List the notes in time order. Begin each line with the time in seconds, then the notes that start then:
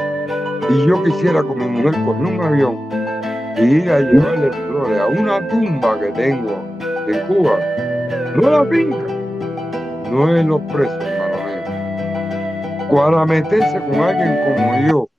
Already playing: D3 B4 D5 G5
0.00 B5
0.27 G3 B4 D5 G5 B5
0.46 B4 D5 B5
0.60 B3 G4 A4 B4 D5 G5 B5
0.93 G3 G4 B4 D5 G5 B5
1.10 B4 D5 B5
1.27 B3 B4 D5 G5 B5
1.60 G3 B4 D5 G5 B5
1.76 B4 D5 B5
1.92 A2 E4 A4 C5 E5 A5
2.25 A3 E4 A4 E5 A5
2.42 E4 A4 A5
2.59 C4 E4 A4 E5 A5
2.91 A3 E4 A4 C5 E5 A5
3.07 E4 A4 A5
3.22 C4 E4 A4 C5 E5 A5
3.54 A3 E4 A4 D5 E5 A5
3.70 E4 A4 A5
3.86 E2 E4 A4 C5 E5 A5
4.19 A3 E4 A4 B4 E5 A5
4.36 E4 A4 A5
4.52 C4 E4 A4 C5 E5 A5
4.84 A3 E4 A4 C5 E5 A5
5.00 E4 A4 A5
5.16 C4 E4 A4 E5 A5
5.49 A3 E4 A4 E5 A5
5.66 E4 A4 A5
5.82 E2 E4 G4 B4 E5 G5
6.15 E3 E4 B4 E5 G5
6.31 E4 B4 G5
6.47 G3 E4 B4 E5 G5
6.80 E3 E4 B4 E5 G5
6.96 E4 B4 G5
7.12 G3 E4 G4 B4 D5 E5 G5
7.44 E3 E4 B4 D5 E5 G5
7.61 E4 B4 G5
7.77 B2 E4 B4 E5 G5
8.08 E3 E4 B4 E5 G5
8.26 E4 B4 G5
8.41 G3 E4 G4 A4 B4 E5 G5
8.73 E3 E4 G4 B4 E5 G5
8.91 E4 B4 G5
9.08 G3 E4 B4 E5 G5
9.40 E3 E4 B4 E5 G5
9.57 E4 B4 G5
9.73 E2 E4 G4 B4 E5 G5
10.04 E3 E4 B4 E5 G5
10.21 E4 B4 G5
10.36 G3 E4 B4 E5 G5
10.68 E3 E4 B4 E5 G5
10.84 E4 B4 G5
11.00 G3 E4 G4 B4 D5 E5 G5
11.32 E3 E4 B4 E5 G5
11.37 E5
11.48 E4 B4 G5
11.65 G2 E4 B4 E5 G5
11.70 E5
11.97 E3 E4 B4 E5 G5
12.14 E4 B4 G5
12.31 G3 E4 G4 B4 E5 G5
12.62 E3 E4 B4 E5 G5
12.79 E4 B4 G5
12.96 G3 E4 B4 E5 G5
13.27 E3 E4 B4 E5 G5
13.44 E4 B4 G5
13.60 D3 A4 D5 F#5
13.92 A3 D4 F#4 A4 D5 E5 F#5
14.08 D5 F#5
14.16 E5
14.24 A3 D4 F#4 A4 D5 F#5
14.56 A2 A4 D5 F#5
14.73 D5 F#5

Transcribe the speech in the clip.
Y yo quisiera con mi mujer coger un avión y ir a llevarle flores a una tumba que tengo en Cuba. No la finca, no es los presos, hermano mío. Para meterse con alguien como yo